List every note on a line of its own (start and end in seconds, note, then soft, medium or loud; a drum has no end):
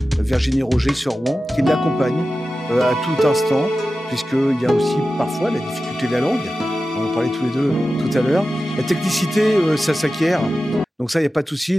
0.00 1.20 E3 medium
0.00 1.21 B3 medium
0.00 1.22 C#4 medium
0.00 1.23 D#4 medium
0.00 1.24 G#4 medium
0.11 kick loud
0.11 closed hi-hat medium
0.33 kick medium
0.33 closed hi-hat soft
0.52 closed hi-hat medium
0.71 0.86 B1 medium
0.71 kick medium
0.71 closed hi-hat medium
0.89 cross-stick loud
0.89 closed hi-hat medium
1.10 1.26 B4 medium
1.10 closed hi-hat soft
1.26 1.47 D#5 medium
1.26 closed hi-hat medium
1.49 1.62 A#1 medium
1.49 1.85 E5 medium
1.49 closed hi-hat soft
1.61 4.62 E3 medium
1.61 4.63 A3 medium
1.61 4.64 B3 medium
1.61 4.65 B4 medium
1.61 4.65 E5 medium
1.61 4.65 A5 medium
1.61 4.65 C#6 medium
1.66 4.65 C#4 medium
1.66 2.75 F#4 loud
1.66 4.66 F#4 medium
2.81 3.14 B4 medium
3.18 3.78 A4 medium
3.78 3.91 G#4 medium
4.66 7.67 E3 medium
4.66 7.67 A3 medium
4.66 7.69 A3 medium
4.66 7.68 B3 medium
4.66 5.83 G#4 loud
4.66 7.69 E5 medium
4.66 7.69 F#5 medium
4.66 7.69 D6 medium
4.71 7.69 D4 medium
4.71 7.70 F#4 medium
5.83 6.54 F#4 medium
6.60 7.15 E4 medium
7.69 10.32 D#3 medium
7.69 10.33 G#3 medium
7.69 10.34 A#3 medium
7.69 10.73 D#5 medium
7.69 10.73 F5 medium
7.69 10.73 C#6 medium
7.73 10.35 C#4 medium
7.73 10.36 F4 medium
7.73 10.84 G#4 medium
10.38 10.76 D#3 medium
10.38 10.73 G#3 medium
10.38 10.77 A#3 medium
10.38 10.76 C#4 medium
10.38 10.78 F4 medium
10.72 10.84 E3 medium
10.72 10.84 G#3 medium
10.72 10.84 B3 medium
10.72 10.84 E5 medium
10.72 10.84 F#5 medium
10.72 10.84 B5 medium
10.78 10.84 C#4 medium
10.78 10.84 F#4 medium